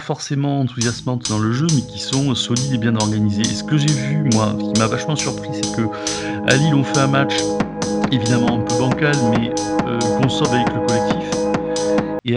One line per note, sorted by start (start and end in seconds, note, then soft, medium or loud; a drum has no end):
0.59 12.19 G#2 medium
0.59 12.19 G#3 medium
0.59 12.19 D#4 medium
0.81 0.92 G#1 loud
0.81 open hi-hat loud
0.92 1.03 G#1 medium
0.97 12.19 B4 medium
0.97 12.19 G#5 medium
1.25 1.35 G#1 loud
1.25 open hi-hat loud
1.36 1.47 G#1 medium
1.69 1.79 G#1 loud
1.69 open hi-hat loud
1.80 1.91 G#1 medium
2.13 2.23 G#1 loud
2.13 open hi-hat loud
2.24 2.34 G#1 medium
2.56 2.67 G#1 loud
2.56 open hi-hat loud
2.67 2.78 G#1 medium
3.00 3.11 G#1 loud
3.00 open hi-hat loud
3.11 3.22 G#1 medium
3.44 3.54 G#1 medium
3.44 open hi-hat loud
3.55 3.66 G#1 medium
3.88 3.98 G#1 loud
3.88 open hi-hat loud
3.99 4.10 G#1 medium
4.32 4.42 G#1 loud
4.32 open hi-hat loud
4.43 4.53 G#1 medium
4.75 4.86 G#1 loud
4.75 open hi-hat loud
4.86 4.97 G#1 medium
5.19 5.29 G#1 loud
5.19 open hi-hat loud
5.30 5.41 G#1 medium
5.63 5.73 G#1 loud
5.63 open hi-hat loud
5.74 5.85 G#1 medium
6.07 6.17 G#1 loud
6.07 open hi-hat loud
6.18 6.28 G#1 medium
6.51 6.61 G#1 loud
6.51 open hi-hat loud
6.61 6.72 G#1 medium
6.94 7.05 G#1 loud
6.94 open hi-hat loud
7.05 7.16 G#1 medium
7.38 7.49 G#1 loud
7.38 open hi-hat loud
7.49 7.60 G#1 medium
7.60 kick loud
7.82 7.92 G#1 loud
7.82 kick medium
7.82 open hi-hat loud
7.93 8.04 G#1 medium
8.04 kick loud
8.26 8.36 G#1 loud
8.26 open hi-hat loud
8.37 8.47 G#1 medium
8.48 kick loud
8.69 8.80 G#1 loud
8.69 open hi-hat loud
8.80 8.91 G#1 medium
8.91 kick loud
9.13 9.24 G#1 loud
9.13 open hi-hat loud
9.24 9.35 G#1 medium
9.35 kick loud
9.57 9.67 G#1 loud
9.57 open hi-hat loud
9.68 9.79 G#1 medium
9.79 kick loud
10.01 10.11 G#1 medium
10.01 open hi-hat loud
10.12 10.23 G#1 medium
10.23 kick loud
10.45 10.55 G#1 loud
10.45 kick medium
10.45 open hi-hat loud
10.56 10.66 G#1 medium
10.67 kick loud
10.88 10.99 G#1 loud
10.88 open hi-hat medium
10.99 11.10 G#1 medium
11.10 kick loud
11.32 11.43 G#1 loud
11.32 kick medium
11.32 open hi-hat loud
11.43 11.54 G#1 medium
11.54 kick loud
11.76 11.87 G#1 loud
11.76 open hi-hat loud
11.87 11.98 G#1 medium
11.98 kick loud